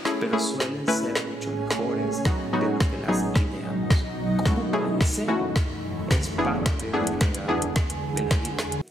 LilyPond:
<<
  \new Staff \with { instrumentName = "Synth pluck" } { \time 4/4 \key a \major \tempo 4 = 109 <a cis' e' gis'>8 <a cis' e' gis'>8 r8 <a cis' e' b'>4. r4 | <fis b dis' fis'>8 <fis b dis' fis'>8 r8 <fis b dis' gis'>4. r4 | <a cis' e' fis'>8 <a cis' e' gis'>8 r8 <a cis' e' fis'>4. r8 <b d' e' gis'>8~ | <b d' e' gis'>8 <b d' e' gis'>8 r8 <b d' e' gis'>4. r4 | }
  \new Staff \with { instrumentName = "Ambient pad" } { \clef bass \time 4/4 \key a \major <a, cis' gis'>1 | <b, fis dis'>1 | <fis, e a>2.~ <fis, e a>8 <e, d gis'>8~ | <e, d gis'>1 | }
  \new DrumStaff \with { instrumentName = "Drums" } \drummode { \time 4/4 sn4 sn4 sn4 sn4 | <bd sn>4 <bd sn>4 <bd sn>4 <bd sn>4 | <bd sn>4 <bd sn>4 <bd sn>4 <bd sn>4 | <hh bd sn>16 hh8 hh16 <hh bd sn>16 hh8 hh16 <hh bd sn>16 hh8 hh16 <hh bd sn>16 hh16 sn16 hh16 | }
>>